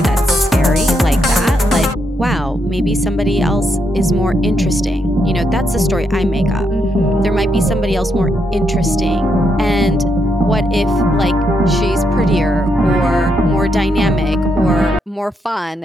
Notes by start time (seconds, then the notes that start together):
0.05 G#4, kick, shaker
0.17 F3, shaker
0.28 F1 F3 G4, open hi-hat
0.41 shaker
0.52 F3 D#4, kick, mid tom, shaker
0.64 F3, shaker
0.76 F1, open hi-hat
0.88 F3 C4, shaker
1.00 F3, kick, shaker
1.12 mid tom, shaker
1.24 D#1 A#3 C4, open hi-hat
1.36 F3, shaker
1.47 kick, shaker
1.60 G3 G#3, shaker
1.71 F1 C4, mid tom, open hi-hat
1.83 C4, shaker
1.95 G1 F3 G3 D4 F5 A#5
2.19 F3, mid tom
2.31 F3 D4
2.55 A#2 F3 G3 F4
2.67 F3
2.79 D4, mid tom
2.90 F3
3.03 F3
3.14 A#2 G3 D4 F4
3.26 F3
3.38 F3, mid tom
3.50 D4
3.62 F3
3.74 F3
3.86 G4
3.98 F3, mid tom
4.09 F3 F4
4.33 F3 D4
4.45 A#2 F3 G3 F4
4.57 mid tom
4.69 F3 D4
4.81 F3
5.05 A#2 F3 G3 D4 F4
5.17 F3, mid tom
5.41 F3 C4
5.52 F3
5.76 G1 G3 G4 D#5, mid tom
5.88 G3
6.12 G3 G4
6.24 G3
6.36 A#2 G3 D#4, mid tom
6.47 G3
6.60 G3 G4
6.84 G3
6.95 A#2 G3 D#4 G4, mid tom
7.19 G3
7.31 G3 G4
7.55 G3, mid tom
7.66 F1 F3 C5 F5 G#5
7.90 F3 A#4
8.03 F3
8.14 G4, mid tom
8.26 G#2 F3 G3 F4
8.38 F3
8.50 G4
8.62 F3
8.74 F3, mid tom
8.86 D#4
8.98 G#2 F3 G3 F4
9.09 F3
9.22 C4
9.33 F3, mid tom
9.45 F3
9.57 G1 G3 D4 A#5
9.69 F3
9.81 F3, mid tom
9.93 D4
10.05 F3
10.17 A#2 F3 G3 F4
10.41 F3 D4, mid tom
10.52 F3
10.76 A#2 F3 G3 D4 F4
10.88 F3
11.00 mid tom
11.12 F3 D4
11.24 F3
11.47 F3 G4
11.60 F3, mid tom
11.71 F4
11.84 F3
11.95 F3 D4
12.07 A#2 G3 F4
12.19 F3, mid tom
12.31 F3 D4
12.55 F3
12.66 A#2 F3 G3 D4 F4
12.79 mid tom
12.90 F3
13.02 F3 C4
13.26 F3
13.38 G1 G3 D#4 D#5, mid tom
13.62 G3
13.74 G3 D#4
13.98 A#2 G3 D#4, mid tom
14.09 G3
14.22 D#4
14.33 G3
14.45 G3
14.57 A#2 G3 D#4, mid tom
14.69 G3
14.81 G3
14.93 F4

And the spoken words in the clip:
that's scary like that, like, wow, maybe somebody else is more interesting. You know, that's the story I make up. Mm-hmm. There might be somebody else more interesting. And what if, like, she's prettier or more dynamic or more fun?